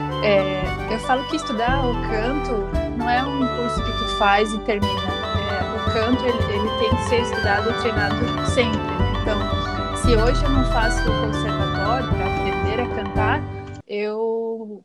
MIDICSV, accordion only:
0, 0, Header, 1, 2, 480
1, 0, Start_track
1, 0, Key_signature, 1, "major"
1, 0, Tempo, 262467
1, 1138, Time_signature, 4, 2, 24, 8
1, 9296, Tempo, 260417
1, 25374, End_track
2, 0, Start_track
2, 0, Title_t, "Accordion"
2, 0, Program_c, 0, 21
2, 159, Note_on_c, 0, 72, 72
2, 445, Note_on_c, 0, 74, 84
2, 452, Note_off_c, 0, 72, 0
2, 611, Note_off_c, 0, 74, 0
2, 639, Note_on_c, 0, 74, 76
2, 1142, Note_on_c, 0, 66, 85
2, 1144, Note_off_c, 0, 74, 0
2, 1397, Note_off_c, 0, 66, 0
2, 1437, Note_on_c, 0, 67, 66
2, 1624, Note_on_c, 0, 71, 79
2, 1636, Note_off_c, 0, 67, 0
2, 1905, Note_off_c, 0, 71, 0
2, 1909, Note_on_c, 0, 74, 64
2, 2112, Note_off_c, 0, 74, 0
2, 2112, Note_on_c, 0, 71, 66
2, 2379, Note_on_c, 0, 76, 77
2, 2390, Note_off_c, 0, 71, 0
2, 2568, Note_off_c, 0, 76, 0
2, 2583, Note_on_c, 0, 74, 69
2, 2789, Note_on_c, 0, 72, 57
2, 2795, Note_off_c, 0, 74, 0
2, 2846, Note_on_c, 0, 71, 72
2, 2857, Note_off_c, 0, 72, 0
2, 3041, Note_off_c, 0, 71, 0
2, 3057, Note_on_c, 0, 72, 88
2, 3316, Note_off_c, 0, 72, 0
2, 3330, Note_on_c, 0, 71, 69
2, 3523, Note_off_c, 0, 71, 0
2, 3540, Note_on_c, 0, 69, 73
2, 3802, Note_on_c, 0, 67, 71
2, 3825, Note_off_c, 0, 69, 0
2, 3994, Note_off_c, 0, 67, 0
2, 4022, Note_on_c, 0, 67, 82
2, 4725, Note_off_c, 0, 67, 0
2, 4981, Note_on_c, 0, 64, 78
2, 5238, Note_off_c, 0, 64, 0
2, 5461, Note_on_c, 0, 69, 77
2, 5718, Note_off_c, 0, 69, 0
2, 5730, Note_on_c, 0, 74, 64
2, 5945, Note_off_c, 0, 74, 0
2, 5953, Note_on_c, 0, 71, 75
2, 6228, Note_on_c, 0, 76, 91
2, 6232, Note_off_c, 0, 71, 0
2, 6860, Note_off_c, 0, 76, 0
2, 6918, Note_on_c, 0, 74, 74
2, 8275, Note_off_c, 0, 74, 0
2, 8814, Note_on_c, 0, 71, 86
2, 9084, Note_on_c, 0, 74, 74
2, 9099, Note_off_c, 0, 71, 0
2, 9248, Note_off_c, 0, 74, 0
2, 9276, Note_on_c, 0, 74, 98
2, 9543, Note_off_c, 0, 74, 0
2, 9556, Note_on_c, 0, 76, 84
2, 9770, Note_on_c, 0, 74, 77
2, 9776, Note_off_c, 0, 76, 0
2, 10019, Note_on_c, 0, 78, 81
2, 10059, Note_off_c, 0, 74, 0
2, 10244, Note_on_c, 0, 76, 95
2, 10249, Note_off_c, 0, 78, 0
2, 10514, Note_on_c, 0, 74, 72
2, 10537, Note_off_c, 0, 76, 0
2, 10729, Note_on_c, 0, 76, 92
2, 10736, Note_off_c, 0, 74, 0
2, 10994, Note_on_c, 0, 74, 76
2, 11020, Note_off_c, 0, 76, 0
2, 11195, Note_off_c, 0, 74, 0
2, 11228, Note_on_c, 0, 71, 76
2, 11482, Note_off_c, 0, 71, 0
2, 11504, Note_on_c, 0, 72, 74
2, 11690, Note_on_c, 0, 74, 96
2, 11692, Note_off_c, 0, 72, 0
2, 11953, Note_off_c, 0, 74, 0
2, 11982, Note_on_c, 0, 71, 71
2, 12171, Note_off_c, 0, 71, 0
2, 12198, Note_on_c, 0, 72, 89
2, 12685, Note_on_c, 0, 69, 97
2, 12686, Note_off_c, 0, 72, 0
2, 12926, Note_off_c, 0, 69, 0
2, 12953, Note_on_c, 0, 69, 89
2, 13157, Note_off_c, 0, 69, 0
2, 13160, Note_on_c, 0, 71, 93
2, 13428, Note_on_c, 0, 79, 94
2, 13436, Note_off_c, 0, 71, 0
2, 13615, Note_off_c, 0, 79, 0
2, 13647, Note_on_c, 0, 78, 100
2, 13894, Note_off_c, 0, 78, 0
2, 13917, Note_on_c, 0, 76, 78
2, 14099, Note_on_c, 0, 74, 83
2, 14120, Note_off_c, 0, 76, 0
2, 14316, Note_off_c, 0, 74, 0
2, 14325, Note_on_c, 0, 78, 60
2, 14379, Note_on_c, 0, 76, 89
2, 14388, Note_off_c, 0, 78, 0
2, 14571, Note_off_c, 0, 76, 0
2, 14579, Note_on_c, 0, 78, 93
2, 14853, Note_on_c, 0, 74, 87
2, 14867, Note_off_c, 0, 78, 0
2, 15052, Note_off_c, 0, 74, 0
2, 15080, Note_on_c, 0, 74, 93
2, 15330, Note_off_c, 0, 74, 0
2, 15342, Note_on_c, 0, 76, 83
2, 15532, Note_off_c, 0, 76, 0
2, 15562, Note_on_c, 0, 74, 88
2, 15828, Note_on_c, 0, 71, 73
2, 15838, Note_off_c, 0, 74, 0
2, 16023, Note_on_c, 0, 69, 77
2, 16036, Note_off_c, 0, 71, 0
2, 16472, Note_off_c, 0, 69, 0
2, 16504, Note_on_c, 0, 71, 91
2, 16762, Note_off_c, 0, 71, 0
2, 16783, Note_on_c, 0, 74, 77
2, 16959, Note_off_c, 0, 74, 0
2, 16986, Note_on_c, 0, 74, 86
2, 17267, Note_on_c, 0, 76, 86
2, 17271, Note_off_c, 0, 74, 0
2, 17473, Note_on_c, 0, 74, 86
2, 17475, Note_off_c, 0, 76, 0
2, 17730, Note_on_c, 0, 78, 83
2, 17753, Note_off_c, 0, 74, 0
2, 17926, Note_off_c, 0, 78, 0
2, 17960, Note_on_c, 0, 76, 70
2, 18210, Note_off_c, 0, 76, 0
2, 18217, Note_on_c, 0, 74, 86
2, 18410, Note_off_c, 0, 74, 0
2, 18432, Note_on_c, 0, 76, 94
2, 18876, Note_off_c, 0, 76, 0
2, 18914, Note_on_c, 0, 76, 80
2, 19167, Note_off_c, 0, 76, 0
2, 19187, Note_on_c, 0, 74, 81
2, 19388, Note_on_c, 0, 76, 97
2, 19395, Note_off_c, 0, 74, 0
2, 19638, Note_off_c, 0, 76, 0
2, 19665, Note_on_c, 0, 76, 89
2, 19854, Note_off_c, 0, 76, 0
2, 19865, Note_on_c, 0, 78, 87
2, 20122, Note_off_c, 0, 78, 0
2, 20130, Note_on_c, 0, 79, 86
2, 20318, Note_on_c, 0, 72, 89
2, 20346, Note_off_c, 0, 79, 0
2, 20587, Note_off_c, 0, 72, 0
2, 20794, Note_on_c, 0, 74, 90
2, 21092, Note_on_c, 0, 76, 84
2, 21093, Note_off_c, 0, 74, 0
2, 21283, Note_on_c, 0, 74, 75
2, 21307, Note_off_c, 0, 76, 0
2, 21549, Note_off_c, 0, 74, 0
2, 21568, Note_on_c, 0, 78, 88
2, 21750, Note_on_c, 0, 76, 87
2, 21763, Note_off_c, 0, 78, 0
2, 22112, Note_off_c, 0, 76, 0
2, 22158, Note_on_c, 0, 69, 49
2, 22264, Note_off_c, 0, 69, 0
2, 22264, Note_on_c, 0, 67, 81
2, 23626, Note_off_c, 0, 67, 0
2, 24174, Note_on_c, 0, 67, 98
2, 24432, Note_off_c, 0, 67, 0
2, 25374, End_track
0, 0, End_of_file